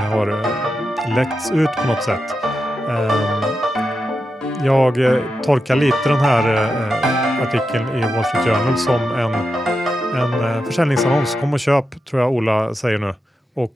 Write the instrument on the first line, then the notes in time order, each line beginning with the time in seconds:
honky-tonk piano
0.00 D#5 G5
0.11 A3 C4 F4 D5 F5
0.31 A#4 D5
0.44 A#2 D4 C5 D#5
0.64 A#4 D5
0.78 A#3 D4 F4
0.98 F5 A5
1.10 F2
1.31 D#5 G5
1.44 A#3 D4 F4
1.64 D5 F#5
1.77 G2 A#3 D5 G5
1.97 C5 D#5
2.10 A#3 D4 G4 D5 F5
2.30 C5 D#5
2.43 D2 A#4 D5
2.76 A#3 D4 G4
2.96 A4 C5
3.09 D3 F#4 A4 D5
3.30 A#4 D5
3.42 C4 D4 A4 C5 D#5
3.63 A#4 D5
3.75 A2 D5 F#5
4.08 C4 D4 A4
4.41 D3 F#4
4.74 C4 D4 A4
5.06 A2
5.39 C4 D4 A4
5.72 G2 A#3
5.91 A#4 D5
6.05 A#3 D4 G4
6.24 F5 A5
6.38 D2
6.56 D#5 G5
6.70 A#3 D4 G4
6.91 D5 F5
7.03 C3 E4 E5 G5
7.23 D5 F5
7.37 A#3 C4 G4
7.56 C5 E5
7.69 G2
8.02 A#3 C4 G4 E5 G5
8.22 D5 F#5
8.35 F2 F3 D5 F5
8.54 C5 D#5
8.67 F2 F3
8.87 A#4 D5
9.00 A#3 D4 F4
9.33 F2 F3 D5 F5
9.54 C5 D#5
9.66 F3 A4 C5 F5
9.86 C5 D#5
10.01 A3 D#4 F4
10.20 A#4 D5
10.32 C3 A4 C5
10.65 A3 D#4 F4
10.96 A#2 F3 D4 F4 A#4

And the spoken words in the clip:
har eh, läckts ut på något sätt ehm, jag eh, tolkar lite den här eh, artikeln i Wall Street Journal som en, en uh, försäljningsannons. Kom och köp, tror jag Ola säger nu. Och